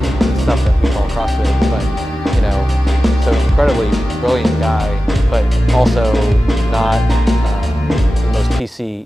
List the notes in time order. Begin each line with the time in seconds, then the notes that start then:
Already playing: C2 D#3 C4 D4 G4, impact
0.03 snare, closed hi-hat
0.21 C2, snare, closed hi-hat
0.38 closed hi-hat
0.48 snare
0.57 closed hi-hat
0.67 kick
0.84 snare
0.91 closed hi-hat
1.09 closed hi-hat
1.20 G5
1.27 C2, closed hi-hat
1.44 snare, closed hi-hat
1.62 snare, closed hi-hat
1.80 closed hi-hat
1.97 D#2, closed hi-hat
2.26 snare
2.33 C2, kick, closed hi-hat
2.51 closed hi-hat
2.69 closed hi-hat
2.87 snare, closed hi-hat
3.04 C2, snare, closed hi-hat
3.22 closed hi-hat
3.31 snare
3.39 closed hi-hat
3.49 kick
3.68 snare
3.74 closed hi-hat
3.92 snare, closed hi-hat
4.09 D#2, closed hi-hat
4.28 snare, closed hi-hat
4.45 snare, closed hi-hat
4.63 closed hi-hat
4.80 G1, closed hi-hat
5.08 snare
5.15 A#1 D3 F3 A#3 F4, kick, closed hi-hat
5.34 closed hi-hat
5.51 closed hi-hat
5.68 snare, closed hi-hat
5.86 A#1, snare, closed hi-hat
6.05 closed hi-hat
6.13 snare
6.21 closed hi-hat
6.32 kick
6.48 snare
6.57 A1, closed hi-hat
6.74 closed hi-hat
6.85 G5
6.92 A#1, closed hi-hat
7.09 A#5, snare, closed hi-hat
7.27 snare, closed hi-hat
7.41 A1
7.46 closed hi-hat
7.62 D2, closed hi-hat
7.90 snare
7.98 A#1 G4, kick, closed hi-hat
8.16 closed hi-hat
8.33 closed hi-hat
8.36 closed hi-hat
8.38 closed hi-hat
8.41 closed hi-hat
8.50 snare, closed hi-hat